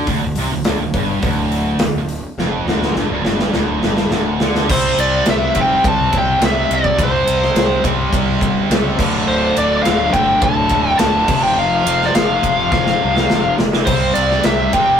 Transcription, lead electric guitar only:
4.71 C5
5.00 D5
5.30 E5
5.61 G5
5.88 A5
6.18 G5
6.45 E5
6.75 D5
7.03 C5
9.28 C5
9.57 D5
9.77 D5
9.83 F5
10.13 G5
10.44 A5
10.99 A5
11.43 G5
11.58 F5
12.05 D5
12.15 F5
12.72 F5
13.85 C5
14.14 D5
14.46 E5
14.73 G5

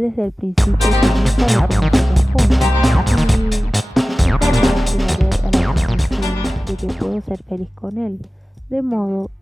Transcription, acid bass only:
0.58 G#2
1.03 G#2
1.25 C3
1.48 A#2
1.59 G#3
1.70 G#2
1.82 D#3
1.93 G#2
2.38 G#2
2.61 C3
2.83 A#2
2.95 G#3
3.06 G#2
3.17 D#3
3.29 G#2
3.74 G#2
3.96 C3
4.19 F2
4.31 D#3
4.42 D#2
4.53 A#2
4.64 D#2
5.09 D#2
5.32 G2
5.54 F2
5.66 D#3
5.77 D#2
5.88 A#2
5.99 D#2
6.44 D#2
6.67 G2
6.89 F2
7.01 D#3
7.12 A#2
7.23 D#2
7.34 D#2
7.57 D#3

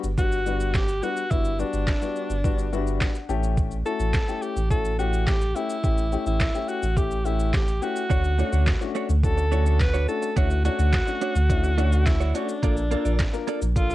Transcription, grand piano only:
0.18 G3 B3 D4 F#4
0.46 G3 B3 D4 F#4
1.03 G3 B3 D4 F#4
1.31 G3 B3 D4 F#4
1.59 G3 B3 D4 F#4
2.02 G3 B3 D4 F#4
2.44 G3 B3 D4 F#4
2.72 G3 B3 D4 F#4 E5
3.01 F#5
3.29 A3 C#4 E4 G4 A5
3.85 A3 C#4 E4 F#4
4.28 A3 C#4 E4 G4
4.70 A3 C#4 E4 F#4
4.99 A3 C#4 E4 G4
5.55 A3 C#4 E4 G4
5.84 A3 C#4 E4 G4
6.12 A3 C#4 E4 G4
6.55 A3 C#4 E4 G4
6.97 A3 C#4 E4 G4
7.25 A3 C#4 E4 G4
7.82 A3 C#4 E4 G4
8.10 A3 C#4 D4 F#4
8.38 A3 C#4 D4 F#4
8.81 A3 C#4 D4 F#4
9.23 A3 C#4 D4 F#4
9.52 A3 C#4 D4 F#4
10.08 A3 C#4 D4 F#4
10.36 A3 C#4 D4 E4
10.65 A3 C#4 D4 F#4
11.07 A3 C#4 D4 F#4
11.50 A3 C#4 D4 E4
11.78 A3 C#4 D4 F#4
12.34 A3 C#4 D4 F#4
12.63 A#3 D4 F4 A4
12.91 A#3 D4 F4 A4
13.33 A#3 D4 F4 A#4
13.76 A#3 D4 F4 A4

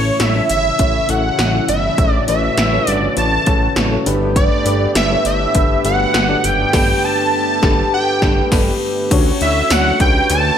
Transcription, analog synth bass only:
Already playing: A1
0.20 A1
0.50 G1
0.79 A1
1.09 A1
1.39 A1
1.69 G1
1.98 A1
2.28 A1
2.58 A1
2.88 G1
3.17 A1
3.47 A1
3.76 A1
4.06 G1
4.66 G1
4.95 G1
5.25 G1
5.55 G1
5.85 G1
6.14 G1
6.44 F#1
6.74 G1
7.63 G1
8.22 G1
8.52 G1
9.11 D2
9.41 D2
9.71 D2
10.00 C#2
10.30 D2

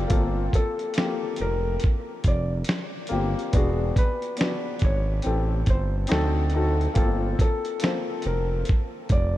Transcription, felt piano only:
0.55 A4
1.41 A#4
2.28 D5
3.98 B4
4.84 C#5
5.70 C5
7.41 A4
8.27 A#4
9.12 D5

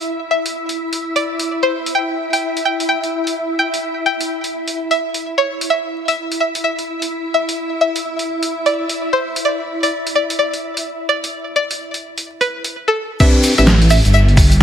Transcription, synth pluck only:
Already playing: E5
0.31 E5
1.16 D5
1.63 C5
1.95 G5
2.33 G5
2.65 G5
2.89 G5
3.59 G5
4.06 G5
4.91 E5
5.38 C#5
5.70 E5
6.08 E5
6.40 E5
6.64 E5
7.34 E5
7.81 E5
8.66 D5
9.13 C5
9.45 D5
9.83 D5
10.15 D5
10.39 D5
11.09 D5
11.56 D5
12.41 B4
12.88 A4
13.20 E5
13.58 E5
13.90 E5
14.14 E5

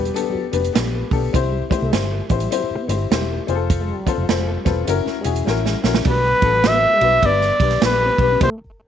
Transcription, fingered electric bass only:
0.35 muted fingered electric bass stroke
0.53 F1
0.75 A#1
1.11 B1
1.34 C2
1.82 C2
1.93 G1
2.30 A1
2.71 muted fingered electric bass stroke
2.89 G1
3.11 E1
3.48 F1
4.18 F1
4.29 F1
4.66 E1
4.88 F#1
5.06 muted fingered electric bass stroke
5.25 E1
5.47 A1
5.84 A#1
6.05 B1
6.42 A1
7.01 B1
7.23 G1
7.60 B1
7.82 A#1
8.19 B1
8.41 C2

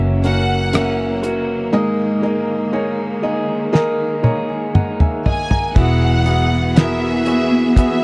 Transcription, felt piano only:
Already playing: A#3 C#4 F#4 C#5 D#5 E5
0.24 A#3 C#4 F#4 A#4
0.73 A#3 C#4 F#4 E5
1.23 A#3 C#4 F#4 C#5
1.73 G#2 A#3 D#4 G#4 D#5
2.22 A#3 D#4 G#4 D#5
2.72 A#3 D#4 G#4 C#5
3.22 A#3 D#4 G#4 D#5
3.73 A#3 D#4 G#4 A#4
4.23 A#3 D#4 G#4 C#5 A#5
4.49 G#5
4.74 F#5
5.00 E5 G#5
5.26 D#5
5.50 A#5
5.75 E3 B3 F#4 G#4 E5
6.25 B3 F#4 G#4 E5
6.76 B3 F#4 G#4 A#4
7.26 B3 F#4 G#4 E5
7.76 B3 F#4 G#4 E5

